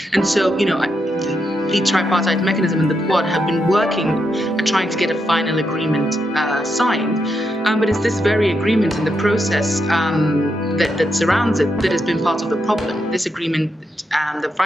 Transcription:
0.17 G3 C4 D4 E4 G4 B4
0.21 B4
2.13 A4
3.10 C5 A5
3.34 B4 G5
3.82 D5
4.04 A3 C4 E4 G4 B4
4.09 B4
7.91 G2 G3 B3 D4 E4 G4 B4
7.96 B4
8.91 cajon slap
10.85 cajon slap
11.31 G2 B3 D4 E4 G4 B4
11.78 A3 C4 E4 G4, cajon bass
11.83 A4
11.89 B4
12.78 cajon slap

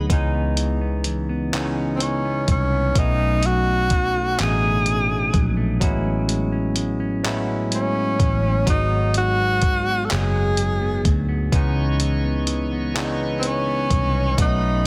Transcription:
Already playing: F#3 G#3 A3 B3 D#4 G#4 B4
0.09 C#2 C#3 E3 G#3 B3 C#4 D#4, kick, closed hi-hat
0.35 B3
0.57 E3, closed hi-hat
0.81 B3
1.04 E3, closed hi-hat
1.29 B3
1.53 C#3 E3 G#3 B3 C#4 D#4, clap, closed hi-hat
1.78 B3
1.96 C4
2.00 E3 C#4, closed hi-hat
2.25 B3
2.48 C2 E3 C#4, kick, closed hi-hat
2.72 B3
2.95 B1 B2 F#3 A3 B3 C#4 D#4, kick, closed hi-hat
3.20 A3
3.43 F#3 F#4, closed hi-hat
3.67 A3
3.90 F#3, kick, closed hi-hat
4.15 A3
4.38 A1 B2 F#3 A3 B3 C#4 D4 D#4, clap, closed hi-hat
4.42 G#4
4.48 D#4
4.63 A3
4.86 F#3, closed hi-hat
5.10 A3
5.33 A#1 F#3, kick, closed hi-hat
5.57 A3
5.80 A1 A2 F#3 G#3 B3 C#4 E4 F#4, kick, closed hi-hat
6.04 C#4
6.28 G#3, closed hi-hat
6.52 C#4
6.76 G#3, closed hi-hat
7.00 C#4
7.23 A2 F#3 G#3 B3 C#4 E4 F#4, clap, closed hi-hat
7.47 C#4
7.71 G#3, closed hi-hat
7.75 C#4
7.95 C#4
8.19 A1 G#3, kick, closed hi-hat
8.43 C#4
8.66 G#1 G#2 F#3 G#3 B3 D#4 F#4, kick, closed hi-hat
8.91 B3
9.14 F#3 F#4, closed hi-hat
9.39 B3
9.62 F#3, kick, closed hi-hat
9.87 B3
10.05 A4
10.09 F#1 G#2 F#3 G#3 B3 D#4 G#4, clap, closed hi-hat
10.34 B3
10.57 F#3, closed hi-hat
10.82 B3
11.05 D2 F#3, kick, closed hi-hat
11.29 B3
11.52 C#2 C#3 E3 G#3 B3 C#4 D#4 B4 C#5 D#5 C#6, kick, closed hi-hat
11.76 B3
12.00 E3, closed hi-hat
12.24 B3
12.47 E3, closed hi-hat
12.72 B3
12.94 C#3 E3 G#3 B3 C#4 D4 D#4, clap, closed hi-hat
13.05 D#4
13.19 B3
13.39 C4
13.43 E3, closed hi-hat
13.47 C#4
13.66 B3
13.90 C2 E3, kick, closed hi-hat
14.14 B3
14.37 B1 B2 F#3 A3 B3 C#4 D#4 F#5 B5, kick, closed hi-hat
14.41 D#4
14.62 A3

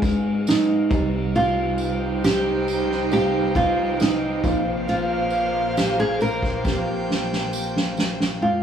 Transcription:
Already playing: G#2 G#3 C4 D#4 G#4
0.02 kick, ride, tambourine
0.25 ride
0.47 D#4, snare, ride, tambourine
0.90 C2 C3 G3 C4 D#4 G4, kick, ride, tambourine
1.13 ride
1.34 C3 G3 D#4 F4 C5 G5, ride, tambourine
1.78 ride, tambourine
2.23 G4, snare, ride, tambourine
2.67 ride, tambourine
2.91 snare
3.11 G3 C4 D#4 F4 G4, ride, tambourine
3.55 F4, kick, ride, tambourine
3.78 ride
4.00 D#4, snare, ride, tambourine
4.43 A#1 A#2 F3 A#3 C4 F4 C5 F5, kick, ride, tambourine
4.66 ride
4.88 F4, ride, tambourine
5.31 ride, tambourine
5.76 G4, snare, ride, tambourine
6.00 G#4
6.19 A#4 G5, ride, tambourine
6.42 kick, snare
6.64 F3 A#3 C4 G4, kick, snare, tambourine
7.11 snare
7.32 snare
7.53 tambourine
7.76 snare
7.97 snare, tambourine
8.20 snare
8.41 F2 G#3 F4 G5

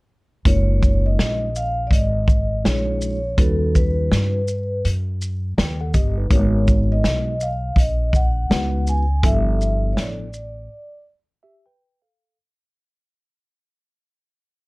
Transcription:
0.45 F#1 G#3 C#4 D#4 F4 A#4 C#5, kick, closed hi-hat
0.83 kick, shaker
1.06 D#5
1.19 A#1, snare, closed hi-hat
1.56 F5, shaker
1.87 G#1 D5, kick
1.93 D#5, closed hi-hat
2.28 kick, shaker
2.64 A#1 G#3 C#4 D#4 F4 G#4 C#5, snare, closed hi-hat
3.02 shaker
3.37 D#2 G3 C#4 D#4 F#4 A4 B4, kick, closed hi-hat
3.75 B4, kick, shaker
4.11 G2, snare, closed hi-hat
4.48 shaker
4.85 F#2, closed hi-hat
5.22 shaker
5.58 D#2 B4 G5, snare, closed hi-hat
5.81 A4 F#5
5.94 G1 G4 D#5, kick, closed hi-hat, shaker
6.17 D#4 B4
6.30 G#1 G#3 B3 D#4 F#4 A#4 C#5, kick, closed hi-hat
6.68 kick, shaker
6.92 D#5
7.04 B1, snare, closed hi-hat
7.41 F5, shaker
7.76 A#1 D#5, kick, closed hi-hat
8.13 F#5, kick, shaker
8.50 C#2 G#3 B3 D#4 F#4 B4, snare, closed hi-hat
8.87 G#5, shaker
9.23 G1 F3 B3 D4 E4 A4 E5, kick, closed hi-hat
9.61 shaker
9.92 C#5
9.97 A1 D5, snare, closed hi-hat
10.33 shaker
11.43 G4 E5
11.66 B4 G5
12.02 A4 F5

